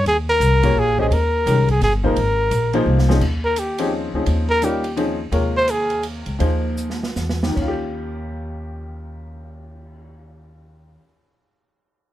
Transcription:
0.05 0.40 D#2 medium
0.05 0.17 G#4 medium
0.05 ride medium
0.29 0.81 A#4 medium
0.40 0.75 C2 medium
0.40 hi-hat pedal medium
0.40 ride medium
0.63 0.96 A#3 medium
0.63 0.96 F4 medium
0.63 0.96 G4 medium
0.63 0.97 G#4 medium
0.63 0.97 C#5 medium
0.63 kick medium
0.63 ride medium
0.76 1.10 A#1 medium
0.76 1.00 G#4 medium
0.99 1.10 G#3 medium
0.99 1.10 C#4 medium
0.99 1.10 G4 medium
0.99 1.07 G#4 medium
0.99 1.11 C5 medium
0.99 1.11 D#5 medium
0.99 kick medium
1.09 1.45 D#2 medium
1.09 1.15 G#4 medium
1.09 ride medium
1.13 1.70 A#4 medium
1.46 1.80 C2 medium
1.46 1.66 D#3 medium
1.46 1.66 G#3 medium
1.46 1.66 C#4 medium
1.46 1.67 G4 medium
1.46 1.67 A#4 medium
1.46 hi-hat pedal medium
1.46 ride medium
1.68 1.82 G#4 medium
1.68 kick soft
1.68 ride soft
1.81 2.15 G1 medium
1.81 1.93 G#4 medium
1.81 snare soft
1.81 ride medium
2.03 2.15 F3 medium
2.03 2.15 A#3 medium
2.03 2.16 D#4 medium
2.03 2.16 G#4 medium
2.03 2.84 A#4 medium
2.03 2.16 C5 medium
2.03 kick medium
2.16 2.50 G#1 medium
2.16 ride medium
2.51 2.85 A#1 medium
2.51 hi-hat pedal medium
2.51 ride medium
2.73 3.07 F3 medium
2.73 3.07 A#3 medium
2.73 3.07 D#4 medium
2.73 3.07 G#4 medium
2.73 3.07 C5 medium
2.73 ride soft
2.86 3.20 C2 medium
2.98 snare medium
3.08 3.20 F3 medium
3.08 3.21 C4 medium
3.08 3.21 C#4 medium
3.08 3.21 D#4 medium
3.08 3.21 G#4 medium
3.08 snare medium
3.21 4.09 D#2 medium
3.21 kick medium
3.21 crash medium
3.44 3.60 A#4 medium
3.56 3.93 G4 medium
3.56 hi-hat pedal medium
3.56 ride medium
3.78 4.12 F3 medium
3.78 4.12 C4 medium
3.78 4.12 C#4 medium
3.78 4.12 D#4 medium
3.78 4.12 G#4 medium
3.78 ride medium
4.13 4.26 D2 medium
4.13 4.60 F3 medium
4.13 4.60 C4 medium
4.13 4.60 C#4 medium
4.13 4.60 D#4 medium
4.13 4.60 G#4 medium
4.26 5.28 D#2 medium
4.26 ride medium
4.50 4.66 A#4 medium
4.62 4.82 G3 medium
4.62 4.82 C#4 medium
4.62 4.83 D#4 medium
4.62 4.82 F4 medium
4.62 4.98 G4 medium
4.62 4.83 A#4 medium
4.62 hi-hat pedal medium
4.62 ride medium
4.84 ride soft
4.97 5.17 F3 medium
4.97 5.17 C4 medium
4.97 5.17 C#4 medium
4.97 5.17 D#4 medium
4.97 5.17 G#4 medium
4.97 ride medium
5.32 6.22 D#2 medium
5.32 6.31 C3 medium
5.32 6.31 G#3 medium
5.32 6.31 F4 medium
5.32 6.31 A#4 medium
5.32 6.32 C#5 medium
5.32 ride medium
5.57 5.72 C5 loud
5.68 6.05 G#4 medium
5.68 hi-hat pedal medium
5.68 ride medium
5.90 ride soft
6.03 ride medium
6.26 6.39 C#2 medium
6.26 ride soft
6.39 7.12 D#2 medium
6.39 6.96 F3 medium
6.39 6.96 A#3 medium
6.39 6.96 D#4 medium
6.39 6.96 G#4 medium
6.39 6.97 C5 medium
6.39 ride medium
6.77 hi-hat pedal medium
6.90 snare soft
7.03 snare medium
7.16 7.54 E2 medium
7.16 snare medium
7.16 hi-hat pedal medium
7.30 snare medium
7.43 10.87 D#2 medium
7.43 snare medium
7.49 10.93 D#3 medium
7.55 10.96 D#2 medium
7.55 10.99 C#4 medium
7.55 kick medium
7.55 crash medium
7.62 11.05 F4 medium
7.68 11.12 G4 medium
7.83 cymbal swell soft

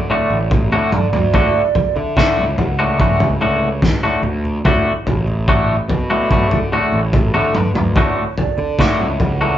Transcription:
0.02 0.10 C#5 medium
0.09 0.37 A2 medium
0.09 0.37 D3 medium
0.09 0.37 A3 medium
0.09 0.37 F#4 medium
0.09 0.51 D5 medium
0.09 low conga medium
0.30 0.73 A1 medium
0.51 0.93 C#5 medium
0.51 muted clean electric guitar stroke soft
0.51 kick loud
0.51 floor tom medium
0.72 0.91 A2 medium
0.72 1.07 D3 medium
0.72 0.92 D3 medium
0.72 0.92 A3 medium
0.72 0.92 F#4 medium
0.72 high conga medium
0.92 1.97 D5 loud
0.92 muted clean electric guitar stroke soft
0.92 mid tom medium
0.92 low conga medium
1.13 1.48 D2 medium
1.13 mid tom medium
1.13 high conga medium
1.34 1.61 A2 medium
1.34 1.61 D3 medium
1.34 1.61 A3 medium
1.34 1.61 F#4 medium
1.34 kick loud
1.34 floor tom medium
1.75 floor tom medium
1.75 low conga medium
1.96 2.39 D3 medium
1.96 2.58 E5 loud
1.96 high conga medium
2.17 2.44 A2 medium
2.17 2.44 D3 medium
2.17 2.44 A3 medium
2.17 2.44 F#4 medium
2.17 kick loud
2.17 snare medium
2.37 2.55 C#2 medium
2.57 3.97 C#2 medium
2.57 3.00 F#5 loud
2.57 floor tom medium
2.57 low conga medium
2.79 2.99 A2 medium
2.79 2.99 D3 medium
2.79 3.00 A3 medium
2.79 3.00 F#4 medium
2.98 3.27 A2 medium
2.98 3.27 D3 medium
2.98 3.27 A3 medium
2.98 3.27 F#4 medium
2.98 3.40 G#5 loud
2.98 kick loud
2.98 mid tom medium
3.20 floor tom medium
3.20 high conga medium
3.41 3.68 A2 medium
3.41 3.68 D3 medium
3.41 3.68 A3 medium
3.41 3.68 F#4 medium
3.41 low conga medium
3.82 muted clean electric guitar stroke soft
3.82 kick loud
3.82 snare medium
3.82 floor tom medium
4.03 4.23 A2 medium
4.03 4.23 D3 medium
4.03 4.24 A3 medium
4.03 4.24 F#4 medium
4.03 high conga medium
4.23 4.58 D2 medium
4.23 muted clean electric guitar stroke soft
4.23 low conga medium
4.45 high conga medium
4.65 4.82 D2 loud
4.65 4.92 A2 medium
4.65 4.92 D3 medium
4.65 4.92 A3 loud
4.65 4.92 F#4 loud
4.65 kick medium
4.65 floor tom medium
5.07 5.76 A1 medium
5.07 floor tom medium
5.27 high conga medium
5.48 5.75 A2 medium
5.48 5.75 D3 medium
5.48 5.75 A3 loud
5.48 5.75 F#4 medium
5.48 kick loud
5.88 6.51 B2 medium
5.88 floor tom medium
5.88 low conga medium
6.10 6.30 A2 medium
6.10 6.30 D3 medium
6.10 6.31 A3 medium
6.10 6.31 F#4 medium
6.31 6.57 A2 medium
6.31 6.58 D3 medium
6.31 6.58 A3 medium
6.31 6.58 F#4 medium
6.31 kick loud
6.31 mid tom medium
6.51 6.69 D3 medium
6.51 floor tom medium
6.51 high conga medium
6.71 6.99 A2 medium
6.71 6.99 D3 medium
6.71 6.99 A3 medium
6.71 6.99 F#4 loud
6.71 7.10 G#4 medium
6.71 low conga medium
6.92 7.35 A1 loud
7.13 7.52 A4 medium
7.13 muted clean electric guitar stroke soft
7.13 kick loud
7.13 floor tom medium
7.34 7.54 A2 medium
7.34 7.69 D3 medium
7.34 7.55 D3 medium
7.34 7.55 A3 medium
7.34 7.54 F#4 medium
7.34 high conga medium
7.55 7.96 B4 medium
7.55 muted clean electric guitar stroke soft
7.55 mid tom medium
7.55 low conga medium
7.75 8.10 D2 medium
7.75 mid tom medium
7.75 high conga medium
7.96 8.23 A2 medium
7.96 8.23 D3 medium
7.96 8.23 A3 medium
7.96 8.23 F#4 medium
7.96 8.37 C#5 medium
7.96 kick loud
7.96 floor tom medium
8.37 8.76 D5 medium
8.37 floor tom medium
8.37 low conga medium
8.58 9.01 D3 medium
8.58 high conga medium
8.79 9.06 A2 medium
8.79 9.06 D3 medium
8.79 9.06 A3 medium
8.79 9.06 F#4 medium
8.79 9.21 E5 medium
8.79 kick loud
8.79 snare medium
9.00 9.17 C#2 medium
9.20 9.58 C#2 medium
9.20 9.58 F#5 loud
9.20 floor tom medium
9.20 high conga medium
9.20 low conga medium
9.41 9.58 A2 medium
9.41 9.58 D3 medium
9.41 9.58 A3 medium
9.41 9.58 F#4 medium

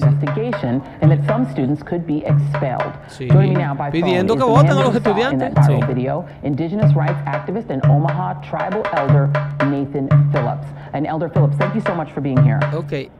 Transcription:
0.02 darbuka dum medium
0.27 darbuka tek medium
0.53 darbuka tek medium
1.03 darbuka dum medium
1.28 darbuka tek medium
2.29 darbuka dum medium
2.54 darbuka tek medium
2.80 darbuka tek medium
3.30 darbuka dum medium
3.55 darbuka tek medium
4.55 darbuka dum medium
4.81 darbuka tek medium
5.05 darbuka tek medium
5.56 darbuka dum medium
5.82 darbuka tek medium
6.82 darbuka dum medium
7.08 darbuka tek medium
7.33 darbuka tek medium
7.58 darbuka ka soft
7.83 darbuka dum medium
8.08 darbuka tek medium
8.60 darbuka tek medium
8.72 darbuka ka medium
8.85 darbuka tek medium
8.97 darbuka ka medium
9.09 darbuka dum medium
9.35 darbuka tek medium
9.60 darbuka tek medium
9.86 darbuka ka soft
10.11 darbuka dum medium
10.36 darbuka tek medium
10.87 darbuka ka soft
11.11 darbuka ka soft
11.36 darbuka dum medium
11.61 darbuka tek medium
11.86 darbuka tek medium
12.11 darbuka ka soft
12.37 darbuka dum medium
12.62 darbuka tek medium

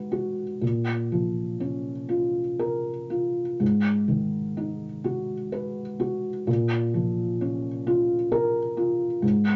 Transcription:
0.00 0.57 G#2 soft
0.00 0.64 D#3 soft
0.00 0.64 D#4 soft
0.00 0.12 F#4 soft
0.00 0.41 B4 medium
0.12 0.62 F#4 soft
0.61 3.57 A#2 soft
1.12 1.91 F3 soft
1.60 2.40 C#4 soft
2.09 2.90 F4 soft
2.59 3.41 A#4 soft
3.10 3.60 F4 soft
3.60 6.43 G#2 soft
4.08 4.86 D#3 soft
4.57 5.34 D#4 soft
5.04 5.81 F#4 soft
5.52 6.29 B4 soft
6.00 6.47 F#4 soft
6.47 9.18 A#2 soft
6.94 7.68 F3 soft
7.41 8.14 C#4 soft
7.87 8.59 F4 soft
8.32 9.04 A#4 medium
8.77 9.22 F4 soft
9.22 9.55 G#2 soft

